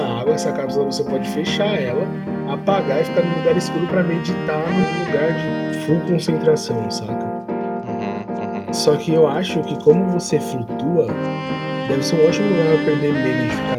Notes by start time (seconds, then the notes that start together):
Already playing: F3 G#3 C4
0.26 F3 G#3 C4
0.66 F3 G#3 C4
1.06 F3 G3 G#3 C4
1.47 D#3 G3 A#3
1.87 D#3 G3 A#3
2.27 D#3 G3 A#3
2.67 D#3 G3 A#3 C4
3.08 D#3 G3 A#3
3.49 D#3 G3 A#3
3.89 D#3 G3 A#3
4.28 D#3 G3 A#3
4.68 D#3 G3 A#3 G4
5.08 D#3 G3 A#3 D#4
5.47 D#3 G3 A#3
5.88 D#3 G3 A#3
6.28 F3 G3 A#3
6.68 F3 G3 A#3
7.08 F3 G3 A#3
7.48 F3 G3 A#3
7.87 F3 G3 A#3
8.28 F3 G3 A#3
8.68 F3 G3 A#3
9.09 F3 G3 A#3
9.49 F3 G3 A#3
9.89 F3 G3 A#3
10.30 F3 G3 A#3
10.69 F3 G3 A#3
11.08 D#3 G3 C4
11.13 C4
11.49 D#3 G3 C4
11.88 D#3 G3 C4 D4
12.29 D#3 G3 C4
12.69 D#3 G3 C4
13.10 D#3 G3 C4
13.15 D#4
13.49 C2 D#3 G#3 C4
13.54 C4